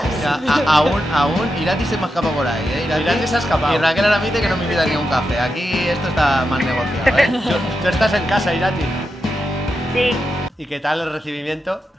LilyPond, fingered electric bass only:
\new Staff \with { instrumentName = "Fingered electric bass" } { \clef bass \time 4/4 \key e \minor \tempo 4 = 137 e,,8 r8 g,,4 e,,4 fis,,4 | e,,8 r8 g,,4 e,,4 fis,,4 | e,,8 r8 g,,4 e,,4 fis,,4 | e,,8 r8 g,,4 e,,4 fis,,4 |
e,,8 r8 g,,4 e,,4 fis,,4 | e,,8 r8 g,,4 e,,4 fis,,4 | }